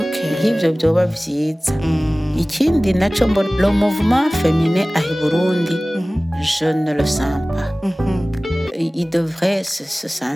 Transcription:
0.00 0.85 B3 medium
0.00 0.85 C#4 medium
0.00 0.85 F#4 medium
0.00 0.64 C#5 medium
0.85 1.11 A2 medium
1.67 1.81 G1 medium
1.67 2.30 B3 medium
1.67 2.30 C#4 medium
1.67 2.30 G4 medium
1.85 1.98 E2 medium
2.01 2.18 A1 medium
2.18 2.44 G1 medium
2.67 3.07 E1 medium
2.67 3.50 G#3 medium
2.67 3.50 D4 medium
2.67 3.51 F#4 medium
3.12 3.26 G#4 medium
3.18 3.30 B1 medium
3.29 3.35 F#4 medium
3.35 3.68 G4 medium
3.51 3.77 B1 medium
3.67 4.01 D#4 medium
4.01 4.14 E2 medium
4.01 4.35 E4 medium
4.33 4.60 E2 medium
4.33 4.95 G#3 medium
4.33 4.95 D4 medium
4.33 4.65 G4 medium
4.33 4.96 F#5 medium
4.66 5.00 G#4 medium
4.99 5.95 B4 medium
5.32 6.16 G#3 medium
5.32 6.16 D4 medium
5.32 6.16 F#4 medium
6.16 6.43 E2 medium
6.32 6.64 G#5 medium
6.66 6.97 F#5 medium
6.99 7.13 D2 medium
6.99 7.61 G#3 medium
6.99 7.62 D4 medium
6.99 7.62 F#4 medium
6.99 7.15 D5 medium
7.16 7.29 B1 medium
7.16 7.31 E5 medium
7.32 7.50 E1 medium
7.32 7.49 F#5 medium
7.49 7.76 G#1 medium
7.49 7.65 D5 medium
7.66 7.97 C#5 medium
7.99 8.39 A1 loud
7.99 8.71 B3 medium
7.99 8.71 C#4 medium
7.99 8.71 G4 medium
8.45 8.67 A4 medium
8.50 8.63 E2 medium
8.66 8.71 G4 medium
8.66 muted fingered electric bass stroke soft

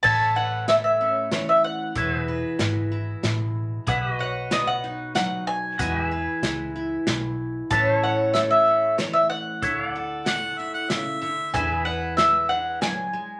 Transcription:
0.03 1.43 A1 medium
0.03 1.96 A2 medium
0.03 1.94 A4 medium
0.03 1.94 C#5 medium
0.03 1.95 E5 medium
0.03 0.36 A5 loud
0.03 kick loud
0.03 crash medium
0.36 1.98 B4 medium
0.36 0.68 F#5 medium
0.68 1.92 A3 medium
0.68 0.73 E5 medium
0.68 snare medium
0.68 closed hi-hat medium
0.84 1.32 E5 medium
1.01 1.92 C#4 medium
1.31 1.92 E3 medium
1.31 1.48 C#5 medium
1.31 snare medium
1.31 closed hi-hat medium
1.49 1.64 E5 medium
1.64 3.52 F#5 medium
1.95 2.42 E1 medium
1.95 3.83 E3 medium
1.95 2.58 G#3 medium
1.95 2.90 E4 medium
1.95 3.84 F#4 soft
1.95 2.16 A4 medium
1.95 2.28 B4 medium
1.95 2.23 C#5 medium
1.95 3.87 E5 medium
1.95 kick loud
1.95 closed hi-hat medium
2.16 3.86 G#4 medium
2.23 3.86 B4 medium
2.28 4.19 B4 medium
2.59 3.14 G#1 medium
2.59 3.83 G#3 medium
2.59 snare medium
2.59 closed hi-hat medium
2.92 3.84 E4 medium
3.23 3.77 A1 medium
3.23 3.83 B2 medium
3.23 snare medium
3.23 closed hi-hat medium
3.87 5.27 B1 medium
3.87 5.75 B2 medium
3.87 4.13 G#4 medium
3.87 5.78 B4 medium
3.87 4.11 E5 medium
3.87 4.19 F#5 medium
3.87 kick loud
3.87 closed hi-hat medium
4.11 5.78 F#4 medium
4.11 5.79 D#5 medium
4.19 5.75 C#5 medium
4.19 4.53 F#5 medium
4.51 5.75 B3 medium
4.51 4.68 D#5 medium
4.51 snare medium
4.51 closed hi-hat medium
4.67 5.12 F#5 medium
4.84 5.75 D#4 medium
5.15 5.75 F#3 medium
5.15 5.47 F#5 medium
5.15 snare medium
5.15 closed hi-hat medium
5.47 7.35 G#5 medium
5.79 6.26 E2 medium
5.79 8.97 E3 medium
5.79 6.42 G#3 medium
5.79 6.75 E4 medium
5.79 6.04 F#4 medium
5.79 7.68 G#4 medium
5.79 7.69 B4 medium
5.79 6.10 B4 medium
5.79 6.01 D#5 medium
5.79 kick loud
5.79 closed hi-hat medium
6.01 7.69 G#4 medium
6.01 7.70 E5 medium
6.11 7.67 B4 medium
6.42 6.97 C#2 medium
6.42 7.67 G#3 medium
6.42 snare medium
6.42 closed hi-hat medium
6.76 7.72 E4 medium
7.07 7.62 B1 medium
7.07 7.67 B2 medium
7.07 snare medium
7.07 closed hi-hat medium
7.70 9.10 A1 medium
7.70 9.62 A2 medium
7.70 8.35 A3 medium
7.70 8.66 C#4 medium
7.70 10.60 E4 medium
7.70 9.61 A4 medium
7.70 7.98 B4 medium
7.70 8.03 C#5 medium
7.70 9.62 E5 medium
7.70 8.03 A5 medium
7.70 kick loud
7.70 closed hi-hat medium
7.98 9.61 C#5 medium
8.03 9.59 C#5 medium
8.03 8.33 F#5 medium
8.34 9.59 A3 medium
8.34 8.39 E5 medium
8.34 snare medium
8.34 closed hi-hat medium
8.50 8.95 E5 medium
8.68 9.59 C#4 medium
8.98 9.62 E3 medium
8.98 9.15 C#5 medium
8.98 snare medium
8.98 closed hi-hat medium
9.13 9.29 E5 medium
9.30 11.17 F#5 medium
9.62 11.02 D2 medium
9.62 11.20 D3 medium
9.62 11.52 A4 medium
9.62 9.83 C#5 medium
9.62 9.89 E5 medium
9.62 kick medium
9.62 closed hi-hat medium
9.83 11.52 D5 medium
9.89 11.53 F#5 medium
9.96 11.54 A4 medium
10.26 11.50 A3 medium
10.26 10.60 F#5 medium
10.26 snare medium
10.26 closed hi-hat medium
10.58 11.55 E4 medium
10.58 10.73 E5 medium
10.74 10.91 F#5 medium
10.90 11.22 C#3 medium
10.90 11.21 E5 medium
10.90 snare medium
10.90 closed hi-hat medium
11.22 11.54 D3 medium
11.22 11.53 E5 medium
11.54 12.93 E2 medium
11.54 12.81 E3 medium
11.54 12.17 G#3 medium
11.54 12.49 D4 medium
11.54 13.40 G#4 medium
11.54 11.75 A4 medium
11.54 13.40 B4 medium
11.54 11.85 B4 medium
11.54 13.40 E5 medium
11.54 11.85 G#5 medium
11.54 kick medium
11.54 closed hi-hat medium
11.75 13.40 G#4 medium
11.85 13.40 B4 medium
11.85 12.17 F#5 medium
12.17 13.12 G#3 medium
12.17 12.49 E5 medium
12.17 snare medium
12.17 closed hi-hat medium
12.49 13.40 D4 medium
12.49 12.81 F#5 medium
12.81 13.13 F#3 medium
12.81 13.40 G#5 medium
12.81 snare medium
12.81 closed hi-hat medium
13.13 13.40 G#3 medium

